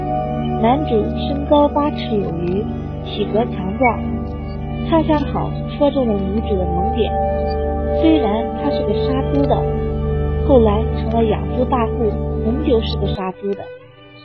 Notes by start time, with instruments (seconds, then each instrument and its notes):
Already playing: synth drone G1 D2, analog synth pad A#3 F#4 D#5 F#5
3.61 synth drone G1 D2
5.14 analog synth pad A4
5.18 analog synth pad G5
5.67 analog synth pad D5